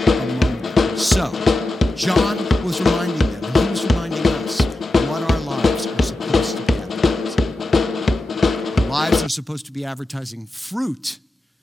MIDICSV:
0, 0, Header, 1, 2, 480
1, 0, Start_track
1, 0, Tempo, 348230
1, 1534, Time_signature, 4, 2, 24, 8
1, 12772, End_track
2, 0, Start_track
2, 0, Title_t, "Drums"
2, 94, Note_on_c, 9, 36, 89
2, 97, Note_on_c, 9, 38, 109
2, 97, Note_on_c, 9, 44, 83
2, 232, Note_off_c, 9, 36, 0
2, 235, Note_off_c, 9, 38, 0
2, 235, Note_off_c, 9, 44, 0
2, 382, Note_on_c, 9, 38, 34
2, 520, Note_off_c, 9, 38, 0
2, 575, Note_on_c, 9, 36, 114
2, 578, Note_on_c, 9, 38, 33
2, 713, Note_off_c, 9, 36, 0
2, 716, Note_off_c, 9, 38, 0
2, 863, Note_on_c, 9, 38, 36
2, 1001, Note_off_c, 9, 38, 0
2, 1055, Note_on_c, 9, 36, 80
2, 1056, Note_on_c, 9, 38, 109
2, 1056, Note_on_c, 9, 44, 87
2, 1193, Note_off_c, 9, 36, 0
2, 1194, Note_off_c, 9, 38, 0
2, 1194, Note_off_c, 9, 44, 0
2, 1344, Note_on_c, 9, 38, 39
2, 1482, Note_off_c, 9, 38, 0
2, 1537, Note_on_c, 9, 36, 113
2, 1538, Note_on_c, 9, 38, 34
2, 1675, Note_off_c, 9, 36, 0
2, 1676, Note_off_c, 9, 38, 0
2, 1828, Note_on_c, 9, 38, 33
2, 1924, Note_off_c, 9, 38, 0
2, 1924, Note_on_c, 9, 38, 35
2, 2018, Note_on_c, 9, 36, 85
2, 2021, Note_off_c, 9, 38, 0
2, 2021, Note_on_c, 9, 38, 115
2, 2021, Note_on_c, 9, 44, 87
2, 2156, Note_off_c, 9, 36, 0
2, 2159, Note_off_c, 9, 38, 0
2, 2159, Note_off_c, 9, 44, 0
2, 2310, Note_on_c, 9, 38, 36
2, 2448, Note_off_c, 9, 38, 0
2, 2497, Note_on_c, 9, 38, 33
2, 2498, Note_on_c, 9, 36, 109
2, 2635, Note_off_c, 9, 38, 0
2, 2636, Note_off_c, 9, 36, 0
2, 2786, Note_on_c, 9, 38, 37
2, 2882, Note_off_c, 9, 38, 0
2, 2882, Note_on_c, 9, 38, 32
2, 2977, Note_on_c, 9, 36, 84
2, 2980, Note_off_c, 9, 38, 0
2, 2980, Note_on_c, 9, 38, 108
2, 2980, Note_on_c, 9, 44, 82
2, 3115, Note_off_c, 9, 36, 0
2, 3118, Note_off_c, 9, 38, 0
2, 3118, Note_off_c, 9, 44, 0
2, 3263, Note_on_c, 9, 38, 38
2, 3364, Note_off_c, 9, 38, 0
2, 3364, Note_on_c, 9, 38, 33
2, 3458, Note_on_c, 9, 36, 111
2, 3460, Note_off_c, 9, 38, 0
2, 3460, Note_on_c, 9, 38, 37
2, 3596, Note_off_c, 9, 36, 0
2, 3597, Note_off_c, 9, 38, 0
2, 3747, Note_on_c, 9, 38, 35
2, 3843, Note_off_c, 9, 38, 0
2, 3843, Note_on_c, 9, 38, 35
2, 3938, Note_off_c, 9, 38, 0
2, 3938, Note_on_c, 9, 36, 84
2, 3938, Note_on_c, 9, 38, 109
2, 3938, Note_on_c, 9, 44, 82
2, 4075, Note_off_c, 9, 36, 0
2, 4076, Note_off_c, 9, 38, 0
2, 4076, Note_off_c, 9, 44, 0
2, 4227, Note_on_c, 9, 38, 35
2, 4365, Note_off_c, 9, 38, 0
2, 4418, Note_on_c, 9, 36, 108
2, 4418, Note_on_c, 9, 38, 36
2, 4556, Note_off_c, 9, 36, 0
2, 4556, Note_off_c, 9, 38, 0
2, 4708, Note_on_c, 9, 38, 37
2, 4846, Note_off_c, 9, 38, 0
2, 4896, Note_on_c, 9, 36, 88
2, 4898, Note_on_c, 9, 38, 108
2, 4898, Note_on_c, 9, 44, 87
2, 5034, Note_off_c, 9, 36, 0
2, 5036, Note_off_c, 9, 38, 0
2, 5036, Note_off_c, 9, 44, 0
2, 5181, Note_on_c, 9, 38, 36
2, 5278, Note_off_c, 9, 38, 0
2, 5278, Note_on_c, 9, 38, 34
2, 5371, Note_off_c, 9, 38, 0
2, 5371, Note_on_c, 9, 38, 35
2, 5374, Note_on_c, 9, 36, 113
2, 5509, Note_off_c, 9, 38, 0
2, 5512, Note_off_c, 9, 36, 0
2, 5659, Note_on_c, 9, 38, 37
2, 5760, Note_off_c, 9, 38, 0
2, 5760, Note_on_c, 9, 38, 36
2, 5856, Note_off_c, 9, 38, 0
2, 5856, Note_on_c, 9, 36, 91
2, 5856, Note_on_c, 9, 38, 117
2, 5856, Note_on_c, 9, 44, 86
2, 5994, Note_off_c, 9, 36, 0
2, 5994, Note_off_c, 9, 38, 0
2, 5994, Note_off_c, 9, 44, 0
2, 6140, Note_on_c, 9, 38, 35
2, 6278, Note_off_c, 9, 38, 0
2, 6334, Note_on_c, 9, 38, 36
2, 6336, Note_on_c, 9, 36, 108
2, 6472, Note_off_c, 9, 38, 0
2, 6474, Note_off_c, 9, 36, 0
2, 6620, Note_on_c, 9, 38, 34
2, 6758, Note_off_c, 9, 38, 0
2, 6815, Note_on_c, 9, 38, 114
2, 6815, Note_on_c, 9, 44, 84
2, 6816, Note_on_c, 9, 36, 84
2, 6953, Note_off_c, 9, 38, 0
2, 6953, Note_off_c, 9, 44, 0
2, 6954, Note_off_c, 9, 36, 0
2, 7102, Note_on_c, 9, 38, 40
2, 7239, Note_off_c, 9, 38, 0
2, 7292, Note_on_c, 9, 38, 36
2, 7296, Note_on_c, 9, 36, 111
2, 7429, Note_off_c, 9, 38, 0
2, 7434, Note_off_c, 9, 36, 0
2, 7577, Note_on_c, 9, 38, 34
2, 7676, Note_off_c, 9, 38, 0
2, 7676, Note_on_c, 9, 38, 35
2, 7775, Note_off_c, 9, 38, 0
2, 7775, Note_on_c, 9, 38, 112
2, 7775, Note_on_c, 9, 44, 89
2, 7777, Note_on_c, 9, 36, 88
2, 7913, Note_off_c, 9, 38, 0
2, 7913, Note_off_c, 9, 44, 0
2, 7915, Note_off_c, 9, 36, 0
2, 8064, Note_on_c, 9, 38, 35
2, 8202, Note_off_c, 9, 38, 0
2, 8254, Note_on_c, 9, 38, 35
2, 8258, Note_on_c, 9, 36, 112
2, 8392, Note_off_c, 9, 38, 0
2, 8396, Note_off_c, 9, 36, 0
2, 8542, Note_on_c, 9, 38, 34
2, 8639, Note_off_c, 9, 38, 0
2, 8639, Note_on_c, 9, 38, 34
2, 8732, Note_off_c, 9, 38, 0
2, 8732, Note_on_c, 9, 38, 110
2, 8732, Note_on_c, 9, 44, 84
2, 8736, Note_on_c, 9, 36, 85
2, 8870, Note_off_c, 9, 38, 0
2, 8870, Note_off_c, 9, 44, 0
2, 8874, Note_off_c, 9, 36, 0
2, 9024, Note_on_c, 9, 38, 39
2, 9162, Note_off_c, 9, 38, 0
2, 9213, Note_on_c, 9, 38, 36
2, 9217, Note_on_c, 9, 36, 118
2, 9351, Note_off_c, 9, 38, 0
2, 9355, Note_off_c, 9, 36, 0
2, 9502, Note_on_c, 9, 38, 34
2, 9599, Note_off_c, 9, 38, 0
2, 9599, Note_on_c, 9, 38, 34
2, 9697, Note_on_c, 9, 36, 86
2, 9698, Note_off_c, 9, 38, 0
2, 9698, Note_on_c, 9, 38, 111
2, 9698, Note_on_c, 9, 44, 86
2, 9835, Note_off_c, 9, 36, 0
2, 9836, Note_off_c, 9, 38, 0
2, 9836, Note_off_c, 9, 44, 0
2, 9979, Note_on_c, 9, 38, 35
2, 10117, Note_off_c, 9, 38, 0
2, 10175, Note_on_c, 9, 36, 113
2, 10176, Note_on_c, 9, 38, 34
2, 10313, Note_off_c, 9, 36, 0
2, 10314, Note_off_c, 9, 38, 0
2, 10465, Note_on_c, 9, 38, 37
2, 10603, Note_off_c, 9, 38, 0
2, 10656, Note_on_c, 9, 36, 80
2, 10658, Note_on_c, 9, 38, 111
2, 10658, Note_on_c, 9, 44, 83
2, 10794, Note_off_c, 9, 36, 0
2, 10796, Note_off_c, 9, 38, 0
2, 10796, Note_off_c, 9, 44, 0
2, 10945, Note_on_c, 9, 38, 37
2, 11040, Note_off_c, 9, 38, 0
2, 11040, Note_on_c, 9, 38, 36
2, 11134, Note_off_c, 9, 38, 0
2, 11134, Note_on_c, 9, 36, 109
2, 11134, Note_on_c, 9, 38, 36
2, 11272, Note_off_c, 9, 36, 0
2, 11272, Note_off_c, 9, 38, 0
2, 11422, Note_on_c, 9, 38, 34
2, 11522, Note_off_c, 9, 38, 0
2, 11522, Note_on_c, 9, 38, 36
2, 11616, Note_off_c, 9, 38, 0
2, 11616, Note_on_c, 9, 36, 84
2, 11616, Note_on_c, 9, 38, 114
2, 11616, Note_on_c, 9, 44, 82
2, 11754, Note_off_c, 9, 36, 0
2, 11754, Note_off_c, 9, 38, 0
2, 11754, Note_off_c, 9, 44, 0
2, 11909, Note_on_c, 9, 38, 38
2, 12047, Note_off_c, 9, 38, 0
2, 12095, Note_on_c, 9, 36, 113
2, 12095, Note_on_c, 9, 38, 34
2, 12233, Note_off_c, 9, 36, 0
2, 12233, Note_off_c, 9, 38, 0
2, 12383, Note_on_c, 9, 38, 35
2, 12479, Note_off_c, 9, 38, 0
2, 12479, Note_on_c, 9, 38, 31
2, 12571, Note_off_c, 9, 38, 0
2, 12571, Note_on_c, 9, 38, 110
2, 12571, Note_on_c, 9, 44, 84
2, 12573, Note_on_c, 9, 36, 91
2, 12708, Note_off_c, 9, 38, 0
2, 12708, Note_off_c, 9, 44, 0
2, 12711, Note_off_c, 9, 36, 0
2, 12772, End_track
0, 0, End_of_file